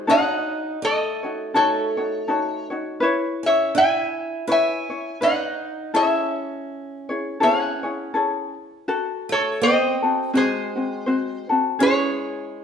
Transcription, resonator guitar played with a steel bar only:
0.10 D#5 F#5
0.85 A4 D#5
1.56 A4 C#5
3.46 C#5 E5
3.78 E5 G#5
4.52 E5 G#5
5.23 D#5 F#5
5.96 C#5 E5
7.43 C#5 F#5
9.32 A4 C#5
9.63 C5 D#5
10.37 G#4 C5
11.83 G#4 C#5

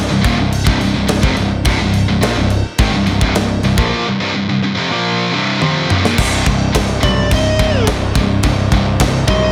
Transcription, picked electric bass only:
0.10 C1
0.25 D#1
0.37 C1
0.66 C1
0.82 C1
0.95 C1
1.09 C1
1.23 F1
1.37 C1
1.66 C1
1.79 C1
2.08 C1
2.21 A#1
2.35 C1
2.79 G#1
2.94 C1
3.07 C1
3.22 C1
3.36 C1
3.63 C1
3.78 A#1
6.19 C1
6.47 C1
6.75 C1
7.03 B1
7.32 C1
7.60 C1
7.87 C1
8.15 C1
8.44 C1
8.72 C1
9.00 C1
9.28 B1

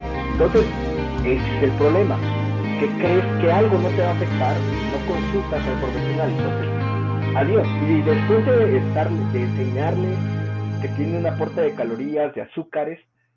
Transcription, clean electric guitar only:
Already playing: A#3
0.14 C4
0.56 D#4
0.98 D4
1.39 D#4
1.81 C4
2.22 D4
2.64 D#4
3.05 A#3
3.47 C4
3.89 D#4
4.31 D4
4.72 D#4
5.14 C4
5.56 D4
5.97 D#4
6.39 A#3
6.80 C4
7.22 D#4
7.64 D4
8.06 G#3 C4
8.13 D#4 G#4

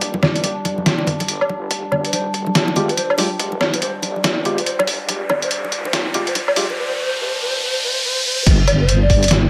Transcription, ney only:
2.04 C5
2.89 C5
3.74 C5
4.58 C5
5.43 C5
5.85 C5
6.27 C5
6.69 C5
6.78 C5
6.99 C5
7.20 C5
7.41 C5
7.62 C5
7.83 C5
8.04 C5
8.25 C5
8.80 C5
9.01 D5

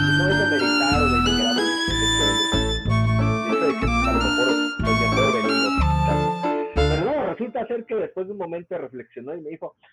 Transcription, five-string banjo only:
0.30 A#3 D4 F4 G4
0.61 A#3 D4 F4 G4
1.24 G#3 B3 E4 G#4
1.56 G#3 B3 E4 G#4
2.20 A3 D4 E4 A4
2.52 A3 C#4 E4 A4
3.19 A3 C#4 E4 A4
3.49 A3 C#4 E4 A4
4.14 A#3 D4 F4 A#4
4.49 A#3 D4 F4 A#4
5.12 C#4 E4 G4 A4
5.44 C#4 E4 G4 A4
6.09 D4 E4 F4 A4
6.43 D4 E4 F4 A4
6.77 D4 E4 F4 A4

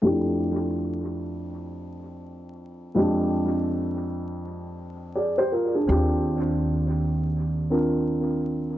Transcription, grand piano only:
0.02 F2 A3 D4 E4 G4
2.95 F2 G#3 C4 D4 G4
5.15 G#4 D5
5.38 G4 C5
5.52 F4 A#4
5.74 D4 G#4
5.87 C4 D4 F4 G4
7.70 C4 D4 F4 A#4

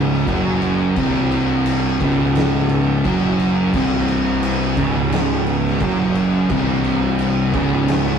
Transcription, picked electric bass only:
Already playing: C#1
0.27 F#1
0.96 C1
2.01 C#1
3.05 F#1
3.74 C1
4.77 C#1
5.81 F#1
6.50 C1
7.53 C#1

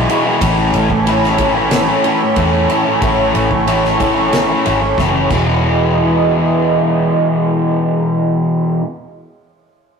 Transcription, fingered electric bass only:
0.42 A1
0.75 A1
2.37 E2
3.02 A1
3.36 A1
4.67 G#1
4.98 F#1
5.31 E1

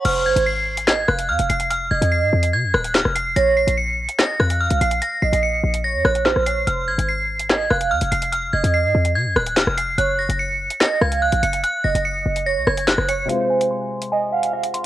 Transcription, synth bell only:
0.05 F6
0.26 G#6
0.46 C7
0.88 G#6
1.08 F#6
1.29 F6
1.50 C7
1.71 F6
1.91 G#6
2.12 C7
2.53 G#6
2.74 F#6
2.95 F6
3.15 C7
3.36 A#6
3.57 C7
3.77 C#7
4.19 A#6
4.39 F#6
4.60 F6
4.81 C7
5.02 A#6
5.22 C7
5.43 C#7
5.84 A#6
6.05 F#6
6.26 F6
6.46 C7
6.67 F6
6.88 G#6
7.09 C7
7.50 G#6
7.70 F#6
7.91 F6
8.12 C7
8.32 F6
8.53 G#6
8.74 C7
9.15 G#6
9.36 F#6
9.56 F6
9.77 C7
9.98 F#6
10.19 A#6
10.39 C#7
10.81 A#6
11.02 G#6
11.22 F#6
11.43 C#7
11.64 F#6
11.84 A#6
12.05 C#7
12.46 A#6
12.67 G#6
12.88 F#6
13.09 C#7
13.29 F5
13.50 G#5
13.71 C6
14.12 G#5
14.32 F#5
14.53 F5
14.74 C6

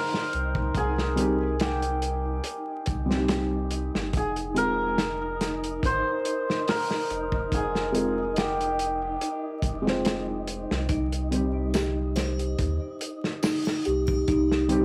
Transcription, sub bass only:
0.34 C2
0.75 C2
2.88 C2
3.94 G1
4.14 F1
5.83 G#1
7.10 F1
7.52 F1
9.63 F1
10.71 C2
10.90 C2
12.59 D#2
13.87 C2
14.28 C2

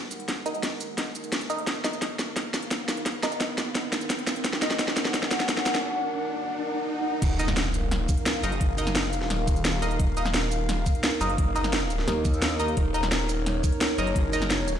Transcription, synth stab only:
0.46 D#4 A#4 D#5
1.50 D#4 A#4 D#5
1.84 D#4 A#4 D#5
3.23 D#4 A#4 D#5
4.62 D#4 A#4 D#5
7.39 D#4 A#4 D#5
8.43 D#4 A#4 D#5
8.78 D#4 A#4 D#5
9.82 D#4 A#4 D#5
10.17 D#4 A#4 D#5
11.21 D#4 A#4 D#5
11.56 D#4 A#4 D#5
12.60 D#4 A#4 D#5
12.94 D#4 A#4 D#5
13.98 D#4 A#4 D#5
14.33 D#4 A#4 D#5

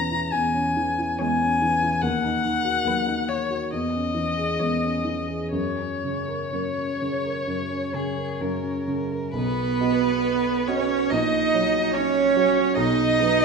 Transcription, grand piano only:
Already playing: E2 E3 C#4 E4
0.11 E4
0.33 E2
0.54 C#4
0.77 E3
0.98 E4
1.19 E2
1.42 C#4
1.62 E3
1.82 E4
2.02 D#2
2.23 D#4
2.45 D#3
2.65 F#4
2.85 D#2
3.07 D#4
3.28 D#3
3.50 F#4
3.73 E2
3.94 C#4
4.15 E3
4.37 G#4
4.60 E2
4.83 C#4
5.04 E3
5.28 G#4
5.52 F#2
5.79 C#4
6.04 C#3
6.28 A#4
6.52 F#2
6.77 C#4
7.02 C#3
7.25 A#4
7.47 F#2
7.70 C#4
7.94 C#3
8.17 A#4
8.41 F#2
8.63 C#4
8.87 C#3
9.12 A#4
9.33 B1
9.81 B3 F#4 D#5
10.68 B3 F#4 D#5
11.12 A#1
11.54 F#3 F#4 C#5
12.36 F#3 F#4 C#5
12.77 B1
13.19 F#3 D#4 B4

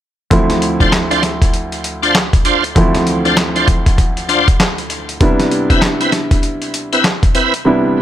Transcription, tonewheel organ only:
0.80 D4 F4 C5
1.11 D4 F4 C5
2.02 D4 F4 C5
2.45 D4 F4 C5
3.25 D4 F4 C5
3.56 D4 F4 C5
4.29 D4 F4 C5
5.70 C4 E4 B4
6.01 C4 E4 B4
6.93 C4 E4 B4
7.35 C4 E4 B4

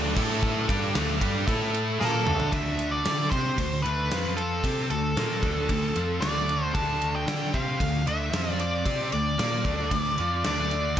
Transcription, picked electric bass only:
Already playing: D2
0.17 A2
0.69 G2
0.95 D2
1.21 G2
1.48 A2
2.01 A#2
2.27 D2
2.52 D2
3.07 D3
3.32 C3
3.58 D2
3.86 D2
4.12 F2
4.64 C3
4.90 D2
5.16 A#2
5.43 D2
5.69 D2
5.96 F2
6.21 D2
6.75 D2
7.27 D3
7.54 C3
7.80 D2
8.07 D2
8.33 F2
8.85 C3
9.13 D2
9.39 A#2
9.65 D2
9.91 D2
10.19 F2
10.45 D2

